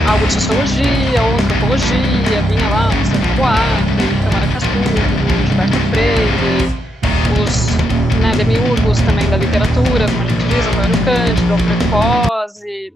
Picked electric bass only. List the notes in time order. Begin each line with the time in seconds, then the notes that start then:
0.09 C1
0.30 C1
0.42 C1
0.53 G1
0.64 C1
0.84 A#1
0.95 C1
1.08 muted picked electric bass stroke
1.17 A#1
1.30 C1
1.39 C1
1.50 C1
1.60 C1
1.72 C1
1.83 A#1
1.94 C1
2.04 C1
2.15 C1
2.27 C1
2.38 C1
2.60 F1
2.71 C1
2.92 F#1
3.03 C1
3.12 C1
3.24 A#1
3.36 C1
3.45 C1
3.57 C1
3.78 C1
3.88 C1
3.99 G1
4.09 C1
4.32 A#1
4.42 C1
4.55 muted picked electric bass stroke
4.64 A#1
4.75 C1
4.87 C1
4.96 C1
5.08 C1
5.18 C1
5.30 A#1
5.42 C1
5.52 C1
5.63 C1
5.74 C1
5.84 C1
5.94 G1
6.16 A#1
6.27 C1
6.39 F1
7.03 D#1
7.47 C1
7.67 D#1
7.90 D#1
8.11 D#1
8.33 G1
8.77 D#1
8.99 D#1
9.19 D#1
9.40 D#2
9.65 D#1
9.85 D#1
10.08 A#1
10.30 A#1
10.51 A#1
10.94 G#1
11.16 A#1
11.38 A#1
11.60 A#1
11.80 D1
12.24 A#1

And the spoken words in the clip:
algo de sociologia, ou antropologia, vinha lá um Sérgio Buarque, Câmara Cascudo, Gilberto Freire, os né, demiurgos também da literatura, como a gente diz, Antônio Cândido, Alfredo Bose,